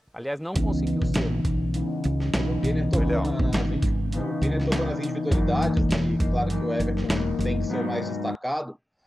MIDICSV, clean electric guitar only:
0, 0, Header, 1, 2, 480
1, 0, Start_track
1, 0, Tempo, 594295
1, 450, Time_signature, 4, 2, 24, 8
1, 6747, End_track
2, 0, Start_track
2, 0, Title_t, "Clean electric guitar"
2, 0, Program_c, 0, 27
2, 438, Note_on_c, 0, 49, 74
2, 454, Note_on_c, 0, 52, 67
2, 467, Note_on_c, 0, 59, 81
2, 475, Note_on_c, 0, 63, 69
2, 1392, Note_off_c, 0, 49, 0
2, 1401, Note_on_c, 0, 49, 47
2, 1408, Note_off_c, 0, 59, 0
2, 1414, Note_off_c, 0, 52, 0
2, 1417, Note_on_c, 0, 52, 55
2, 1418, Note_on_c, 0, 59, 60
2, 1424, Note_off_c, 0, 63, 0
2, 1427, Note_on_c, 0, 63, 51
2, 1877, Note_off_c, 0, 49, 0
2, 1887, Note_on_c, 0, 49, 55
2, 1892, Note_off_c, 0, 52, 0
2, 1894, Note_off_c, 0, 59, 0
2, 1895, Note_on_c, 0, 52, 57
2, 1905, Note_off_c, 0, 63, 0
2, 1907, Note_on_c, 0, 59, 59
2, 1909, Note_on_c, 0, 63, 63
2, 2360, Note_off_c, 0, 49, 0
2, 2369, Note_on_c, 0, 49, 63
2, 2378, Note_off_c, 0, 59, 0
2, 2385, Note_off_c, 0, 52, 0
2, 2388, Note_on_c, 0, 52, 65
2, 2394, Note_off_c, 0, 63, 0
2, 2405, Note_on_c, 0, 59, 64
2, 2408, Note_on_c, 0, 63, 67
2, 3329, Note_off_c, 0, 49, 0
2, 3338, Note_on_c, 0, 49, 48
2, 3339, Note_off_c, 0, 52, 0
2, 3343, Note_on_c, 0, 52, 51
2, 3344, Note_off_c, 0, 59, 0
2, 3354, Note_on_c, 0, 59, 55
2, 3363, Note_off_c, 0, 63, 0
2, 3366, Note_on_c, 0, 63, 56
2, 3796, Note_off_c, 0, 49, 0
2, 3805, Note_on_c, 0, 49, 58
2, 3812, Note_off_c, 0, 52, 0
2, 3815, Note_on_c, 0, 52, 64
2, 3816, Note_off_c, 0, 59, 0
2, 3826, Note_on_c, 0, 59, 61
2, 3829, Note_off_c, 0, 63, 0
2, 3835, Note_on_c, 0, 63, 67
2, 4276, Note_on_c, 0, 42, 73
2, 4281, Note_off_c, 0, 52, 0
2, 4284, Note_on_c, 0, 52, 75
2, 4287, Note_off_c, 0, 49, 0
2, 4288, Note_off_c, 0, 59, 0
2, 4292, Note_on_c, 0, 58, 73
2, 4293, Note_off_c, 0, 63, 0
2, 4296, Note_on_c, 0, 63, 75
2, 4993, Note_off_c, 0, 63, 0
2, 4997, Note_on_c, 0, 63, 41
2, 5000, Note_off_c, 0, 58, 0
2, 5002, Note_off_c, 0, 42, 0
2, 5007, Note_off_c, 0, 52, 0
2, 5010, Note_on_c, 0, 58, 40
2, 5019, Note_on_c, 0, 52, 34
2, 5232, Note_off_c, 0, 52, 0
2, 5235, Note_on_c, 0, 42, 56
2, 5240, Note_off_c, 0, 58, 0
2, 5242, Note_on_c, 0, 52, 58
2, 5243, Note_off_c, 0, 63, 0
2, 5250, Note_on_c, 0, 58, 55
2, 5259, Note_on_c, 0, 63, 54
2, 5718, Note_off_c, 0, 42, 0
2, 5721, Note_off_c, 0, 52, 0
2, 5727, Note_on_c, 0, 42, 58
2, 5729, Note_off_c, 0, 58, 0
2, 5731, Note_on_c, 0, 52, 58
2, 5745, Note_on_c, 0, 58, 60
2, 5750, Note_off_c, 0, 63, 0
2, 5753, Note_on_c, 0, 63, 66
2, 6195, Note_off_c, 0, 42, 0
2, 6198, Note_on_c, 0, 44, 65
2, 6210, Note_off_c, 0, 52, 0
2, 6217, Note_off_c, 0, 58, 0
2, 6218, Note_on_c, 0, 54, 72
2, 6228, Note_on_c, 0, 59, 73
2, 6238, Note_off_c, 0, 63, 0
2, 6242, Note_on_c, 0, 63, 77
2, 6747, Note_off_c, 0, 44, 0
2, 6747, Note_off_c, 0, 54, 0
2, 6747, Note_off_c, 0, 59, 0
2, 6747, Note_off_c, 0, 63, 0
2, 6747, End_track
0, 0, End_of_file